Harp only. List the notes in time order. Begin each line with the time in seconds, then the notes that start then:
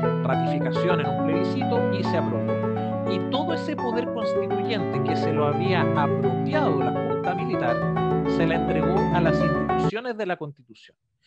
Already playing: E3 F#3 B3
0.89 F#3
1.04 C#4
1.47 F#3
2.62 F#3
2.77 C#4
3.20 F#3
4.35 G3
4.50 C#4
4.65 A3
4.93 C#3
5.65 E3
6.23 C#4
7.38 E3
7.82 E3
7.96 C#4
8.10 E3
8.39 E3
8.82 C#4
9.11 D3
9.54 E3
9.69 C#4
9.83 E3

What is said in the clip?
ratificación en un plebiscito y se aprobó. Y todo ese poder constituyente que se lo había apropiado la Junta Militar, se la entregó a las instituciones de la Constitución.